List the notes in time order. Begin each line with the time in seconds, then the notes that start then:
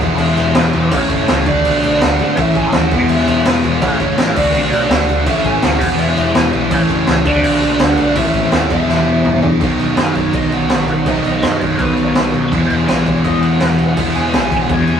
Already playing: F#5
0.00 E1 E2 B2 E3 G#3 B3, kick, crash
0.04 E4
0.18 E1 E5, crash
0.37 E1, crash
0.54 E1 B4, snare, crash
0.73 E1 E2 B2 E3, crash
0.91 A1 A2 E3 A3 C#4 E4 C#5, kick, crash
1.09 F#1 C#5, kick, crash
1.28 C#2, snare, crash
1.46 D2 D3 A3 D4 F#4 D5, kick, crash
1.65 B1, crash
1.83 B1, crash
2.01 D2 F#5, snare, crash
2.19 G#1 D3 A3 D4, crash
2.36 A1 A2 E3 A3 C#4 E4 E5, kick, crash
2.55 A1 G#5, kick, crash
2.72 D#2 F#5, snare, crash
2.91 E1 E2 B2 E3 G#3 B3 E4, kick, crash
3.09 E1 E5, crash
3.27 E1, crash
3.45 E1 B4, snare, crash
3.64 E1 E2 B2 E3, crash
3.82 A1 A2 E3 A3 C#4 E4 C#5, kick, crash
4.00 F#1 C#5, kick, crash
4.18 A1, snare, crash
4.36 D2 D3 A3 D4 F#4 D5, kick, crash
4.54 B1, crash
4.72 B1, crash
4.90 D2 F#5, snare, crash
5.07 D2 D3 A3 D4, crash
5.25 A1 A2 E3 A3 C#4 E4 E5, kick, crash
5.44 A1 G#5, kick, crash
5.62 D2 F#5, snare, crash
5.79 E1 E2 B2 E3 G#3 B3 E4, kick, crash
5.99 E1 E5, crash
6.17 E1, crash
6.35 E1 B4, snare, crash
6.52 B1 E2 B2 E3, crash
6.71 A1 A2 E3 A3 C#4 E4 C#5, kick, crash
6.89 F#1 C#5, kick, crash
7.07 C#2, snare, crash
7.25 D2 D3 A3 D4 F#4 D5, kick, crash
7.44 B1, crash
7.62 B1, crash
7.79 D2 F#5, snare, crash
7.96 B1 D3 A3 D4, crash
8.01 D5
8.15 A1 A2 E3 A3 C#4 E4 E5, kick, crash
8.33 A1, kick, crash
8.52 D#2 F#5, snare, crash
8.70 E1 E2 B2 E3 G#3 B3 E4 E5, kick, crash
8.88 E1, snare
9.07 E1
9.24 E1, mid tom
9.42 E1 E2 B2 E3, floor tom
9.60 B1 B2 D#3 F#3 B3 D#4, kick, crash
9.79 B1, crash
9.97 F#2 B4, snare, crash
10.15 F#2 C#5, kick, crash
10.33 B1 B2 F#3 B3 D#5, kick, crash
10.52 F#5, crash
10.68 B1 F#5, snare, crash
10.87 B1, crash
11.06 B1 B2 D#3 F#3 B3 D#4 D#5, kick, crash
11.24 B1 D#5, crash
11.42 F#2, snare, crash
11.61 F#2 C#5, kick, crash
11.78 B1 B2 F#3 B3, kick, crash
11.83 B4
11.97 crash
12.15 B1, snare, crash
12.34 B1, crash
12.51 E1 E2 B2 E3 G#3 B3 E4, kick, crash
12.70 E1, crash
12.87 B1 B4, snare, crash
13.06 B1 C#5, kick, crash
13.24 E1 E2 B2 E3 D#5, kick, crash
13.42 F#5, crash
13.60 E1, snare, crash
13.78 E1, crash
13.89 F#5
13.96 E1 E2 B2 E3 G#3 B3 E4, kick, crash
14.15 E1 G#5, crash
14.33 B1 G#5, snare, crash
14.52 B1, kick, crash
14.62 F#5
14.69 E1 E2 B2 E3 G#5, kick, crash
14.87 crash